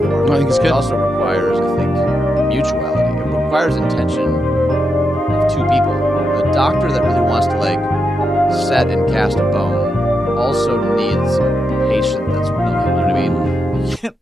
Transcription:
Already playing: F5
0.02 G1 G2 F3 A#3 D4 F4 G4 A#4 C5 D5 G5 D6
0.11 D5
0.46 F3 A#3 D4 C5 F5
0.61 A#1 G2 F3 A#3 D4
0.89 G1 G2 F3 A#3 D4 D5
1.04 F3 A#3 D4
1.19 F4 G4 A#4 D5
1.34 F3 A#3 D4
1.48 G2 F3 A#3 D4 F4 G4 A#4 F5
1.78 F1 G2 F3 A#3 D4 D5
2.06 C2 C3 A#3 D#4 G4 A#4 D#5 C6
2.21 A#3 D#4 G4
2.36 C3 A#3 D#4 G4 D#5
2.79 A#3 D#4 G4 C5
2.94 A#1 C3 A#3 D#4 G4
3.24 D2 C3 A#3 D#4 G4
3.39 A#3 D#4 G4
3.52 D#4 G4 A#4 C5
3.68 C2 A#3 D#4 G4
3.81 A#1 C3 A#3 D#4 G4 A#4 D5
3.85 G4
3.97 F2
4.12 C3 A#3 D#4 G4 C5
4.26 D#2
4.41 D#1 C3 A#3 D#4 G4
4.55 E1 A#3 D#4 G4
4.69 F1 F3 C4 D#4 F4 G4 G#4 C5 D5 D#5 F5
5.13 C4 D#4 G#4 D#5 F5
5.28 G#1 F3 C4 D#4 G#4
5.57 G1 F3 C4 D#4 G#4 F5
5.72 C4 D#4 G#4
5.85 D#4 G4 G#4 C5
5.90 D5
6.01 C4 D#4 G#4
6.14 F3 C4 D#4 G4 G#4 C5
6.19 G#4
6.44 F1 F3 C4 D#4 G#4 D#5
6.74 C2 F3 C4 D#4 G#4 D#5
6.88 C4 D#4 G#4
7.02 F1 F3 C4 D#4 G4 G#4 C5 D#5
7.07 F5
7.47 C4 D#4 G#4 C5 G5
7.61 G#1 F3 C4 D#4 G#4
7.90 G1 F3 C4 D#4 G#4 G#5
8.05 C4 D#4 G#4
8.18 D#4 G4 G#4 D5
8.23 F5
8.34 C4 D#4 G#4
8.48 F3 C4 D#4 G4 G#4 C5
8.77 F1 F3 C4 D#4 G#4 A#4
9.06 C2 F3 C4 D#4 G#4
9.21 C4 D#4 G#4
9.35 G1 G2 F3 A#3 D4 F4 G4 A#4 C5 D5 G5 D6
9.79 F3 A#3 D4 F5
9.83 D5
9.93 A#1 G2 F3 A#3 D4
10.22 G1 G2 F3 A#3 D4
10.27 A#4
10.38 F3 A#3 D4
10.51 F4 G4 A#4 D5
10.67 F3 A#3 D4
10.80 G2 F3 A#3 F4 G4 A#4 D5
10.84 D4
11.11 F1 G2 F3 A#3 D4 C5
11.38 C2 C3 A#3 D#4 G4 A#4 D5 D#5 C6
11.43 G4
11.54 A#3 D#4 G4
11.69 C3 A#3 D#4 G4 C5
12.12 A#3 D#4 G4 A#4
12.27 G1 C3 A#3 D#4 G4 D#5
12.56 A#1 C3 A#3 D#4 G4 F5
12.71 A#3 D#4 G4
12.84 F1 F3 C4 D#4 F4 G4 G#4 C5 F5
12.88 G#4
13.00 C4 D#4 G#4
13.13 F3 C4 D#4 G4 G#4 C5
13.17 D#4 G#4
13.44 F1 F3 C4 D#4 G#4
13.73 C2 F3 C4 D#4 G#4
13.88 C4 D#4 G#4

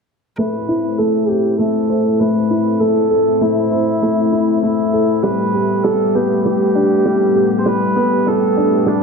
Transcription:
0.37 A2 A3 C4 E4 B4
0.69 E4
0.98 A3 A4
1.29 G4 A4
1.59 A3 A4
1.90 C5
2.19 A3 B4
2.51 E4
2.80 A3 A4
3.11 A4
3.41 A3 E4
3.72 C5
4.02 A3
4.33 E4
4.63 A3 E4
4.93 A4
5.23 A2 G3 B3 G4 B4
5.54 G4
5.83 G3 A4
6.15 B3 G4
6.44 G3 G4
6.75 D4
7.06 G3
7.36 G4
7.59 C5
7.66 G3 B4
7.96 B3
8.27 G3 A4
8.57 D4
8.87 G3 D4

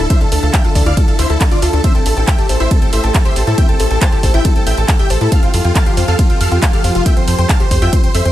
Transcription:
Already playing: D3 D4 E4 F4
0.10 D4 C5 E5 E6, kick, closed hi-hat, ride
0.21 A4 F5 A5, closed hi-hat
0.32 D2 A4 A5, open hi-hat
0.43 D2 A4 F5 A5, closed hi-hat
0.54 E5 F5 G5 G6, kick, clap, closed hi-hat, ride
0.64 F4 A4 A5, closed hi-hat
0.75 D2 A4 D5 A5, kick, open hi-hat
0.86 D2 E4 D5 F5 F6, closed hi-hat
0.97 D4 A4 A5, kick, closed hi-hat, ride
1.08 A4 F5 A5, closed hi-hat
1.19 D2 E4 C5 E5 E6, open hi-hat
1.30 D2 E4 A4 A5, closed hi-hat
1.41 D4 A4 A5, kick, clap, closed hi-hat, ride
1.51 F4 D5 D6, closed hi-hat
1.62 D2 F4 A4 A5, open hi-hat
1.73 D2 D4 A4 A5, closed hi-hat
1.84 A3 C4 G4 C5 E5 E6, kick, closed hi-hat, ride
1.95 A4 G5 A5, closed hi-hat
2.06 A1 A4 A5, open hi-hat
2.17 A1 A4 G5 A5, closed hi-hat
2.27 E5 G5 G6, kick, clap, closed hi-hat, ride
2.38 G4 A4 A5, closed hi-hat
2.49 A1 A4 C5 A5, open hi-hat
2.60 A1 E4 C5 E5 E6, closed hi-hat
2.71 C4 A4 A5, kick, closed hi-hat, ride
2.82 A4 G5 A5, closed hi-hat
2.93 A1 A4 C5 E5 E6, open hi-hat
3.04 A1 A4 G5 A5, closed hi-hat
3.14 A4 G5 A5, kick, clap, closed hi-hat, ride
3.25 G4 C5 E5 E6, closed hi-hat
3.36 A1 A4 C5 A5, open hi-hat
3.47 A2 E4 A4 A5, closed hi-hat
3.58 C4 E5 G5 G6, kick, closed hi-hat, ride
3.69 A4 G5 A5, closed hi-hat
3.80 A1 A4 A5, open hi-hat
3.91 A1 A4 G5 A5, closed hi-hat
4.01 C5 G5 A5 A6, kick, clap, closed hi-hat, ride
4.12 G4 A4 A5, closed hi-hat
4.23 A1 A4 C5 A5, kick, open hi-hat
4.34 A1 E4 E5 G5 G6, closed hi-hat
4.45 C4 A4 A5, kick, closed hi-hat, ride
4.56 A4 G5 A5, closed hi-hat
4.67 A1 A4 E5 G5 G6, open hi-hat
4.78 A1 A4 G5 A5, closed hi-hat
4.88 G5, kick, clap, closed hi-hat, ride
4.99 G4 E5 G5 G6, closed hi-hat
5.10 A1 A4 C5 A5, open hi-hat
5.21 A2 E4 A4 A5, closed hi-hat
5.32 F3 C4 F4 G4 A4 F5 F6, kick, closed hi-hat, ride
5.43 F4 F5 G5, closed hi-hat
5.54 F2 F4 A4 F5, open hi-hat
5.65 F2 F4 F5 G5, closed hi-hat
5.75 F5 G5 A5 A6, kick, clap, closed hi-hat, ride
5.86 F4 G4 F5, closed hi-hat
5.97 F2 F4 C5 F5, open hi-hat
6.08 F2 F4 A4 F5 F6, closed hi-hat
6.19 C4 F4 F5, kick, closed hi-hat, ride
6.30 F4 F5 G5, closed hi-hat
6.41 F2 A4 F5 F6, open hi-hat
6.51 F2 F4 F5 G5, closed hi-hat
6.62 F4 F5 G5, kick, clap, closed hi-hat, ride
6.73 G4 A4 F5 F6, closed hi-hat
6.84 F2 F4 C5 F5, open hi-hat
6.95 F1 F4 F5, closed hi-hat
7.06 C4 E5 G5 G6, kick, closed hi-hat, ride
7.17 C5 G5 C6, closed hi-hat
7.28 F2 A4 C5 C6, open hi-hat
7.38 F2 C5 G5 C6, closed hi-hat
7.49 F5 G5 A5 A6, kick, clap, closed hi-hat, ride
7.60 G4 C5 C6, closed hi-hat
7.71 F2 C5 C6, kick, open hi-hat
7.82 F2 F4 E5 G5 G6, closed hi-hat
7.93 C4 C5 C6, kick, closed hi-hat, ride
8.04 C5 G5 C6, closed hi-hat
8.14 F2 A4 C5 E5 E6, open hi-hat
8.25 F2 C5 G5 C6, closed hi-hat

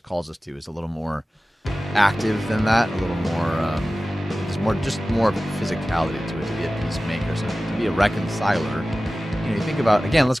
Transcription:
1.66 G1 G2 D3 F3 G3 B3 F4, kick, open hi-hat
1.92 D3 F3 G3 B3 F4
2.18 G2 D3 F3 G3 B3 F4 G4, snare, open hi-hat
2.46 D5
2.59 kick
2.71 G2 D3 F3 G3 B3 F4, kick, open hi-hat
2.98 G1 B4, kick
3.22 G1 G2 D3 F3 G3 B3 E5, snare, open hi-hat
3.26 F4
3.51 D5
3.77 G1 G2 D3 F3 G3 B3 F4, kick, open hi-hat
4.02 D3 F3 G3 B3 F4
4.29 G2 D3 F3 G3 B3 F4 G4, snare, open hi-hat
4.57 D5
4.70 kick
4.82 G2 D3 F3 G3 B3 F4, kick, open hi-hat
5.09 G1 B4, kick
5.35 G1 G2 D3 F3 G3 B3 F4 E5, snare, open hi-hat
5.62 D5
5.88 A1 A2 E3 A3 C4 E4, kick, open hi-hat
6.15 E3 A3 C4 E4 G4
6.41 A2 E3 A3 C4 E4 A4, snare, open hi-hat
6.67 E5
6.81 kick
6.94 A2 E3 A3 C4 E4, kick, open hi-hat
7.20 A1 C5, kick
7.46 A1 A2 E3 A3 C4 E4 E5, snare, open hi-hat
7.73 D5
8.00 A1 A2 E3 A3 C4 E4, kick, open hi-hat
8.26 E3 A3 C4 E4 G4
8.53 A2 E3 A3 C4 E4 A4, snare, open hi-hat
8.80 E5
8.93 kick
9.05 A2 E3 A3 C4 E4, kick, open hi-hat
9.33 A1 C5, kick
9.58 A1 A2 E3 A3 C4 E4 E5, snare, open hi-hat
9.85 G1 D5
10.12 G1 G2 D3 F3 G3 B3 F4, kick, open hi-hat

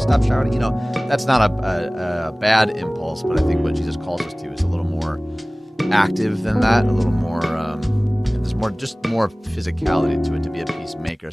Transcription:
Already playing: F#4 G#4 A#4 D#5
0.00 A1 C#5
0.08 B2
0.12 G#1 G#3, kick, closed hi-hat
0.16 A#3
0.20 F4
0.26 F#4
0.52 shaker
0.94 cross-stick, closed hi-hat
1.33 G#1, closed hi-hat, shaker
2.58 G#4
2.82 A#4
3.24 F#4
3.34 D#2 D#3 F#4, closed hi-hat
3.41 C#4
3.46 F4
3.76 shaker
4.18 cross-stick, closed hi-hat
4.58 F2, closed hi-hat, shaker
5.00 D#2, closed hi-hat
5.39 closed hi-hat, shaker
5.78 D#3 F#3, cross-stick, closed hi-hat
5.82 C#4 F4
6.20 shaker
6.47 A1
6.56 B3
6.60 G#1 G#3 A#3, closed hi-hat
6.68 F#4
7.00 shaker
7.41 cross-stick, closed hi-hat
7.83 G#1, closed hi-hat, shaker
8.24 A#1, closed hi-hat
8.63 closed hi-hat, shaker
9.04 cross-stick, closed hi-hat
9.44 E2, shaker
9.81 D#3
9.86 D#2 C#4 F#4, closed hi-hat
9.94 E4
10.00 F4
10.25 shaker
10.67 cross-stick, closed hi-hat

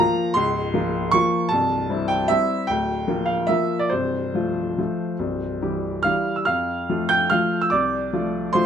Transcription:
Already playing: F3 A#5
0.00 A#3 F4
0.34 C#1 C#2 C6
0.74 F3 A#3 F4
1.11 F3 A#3 F4 C#6
1.49 C1 C2 A5
1.90 G3 C4 E4
2.08 G5
2.28 G3 C4 E4 E5
2.67 D1 D2 G5
3.08 F3 A#3 F4
3.26 F5
3.47 F3 A#3 F4 E5
3.79 D5
3.90 C1 C2 C5
4.35 F3 A3 F4
4.78 F3 A3 F4
5.19 C1 C2
5.62 E3 G3 G4
6.03 E3 G3 G4 F5 F6
6.36 E6
6.45 F2 F5 F6
6.89 F3 A3 F4
7.09 G5 G6
7.30 F3 A3 F4 F5 F6
7.61 E6
7.70 C2 D5 D6
8.13 F3 A3 F4
8.53 F3 A3 F4 C5 C6

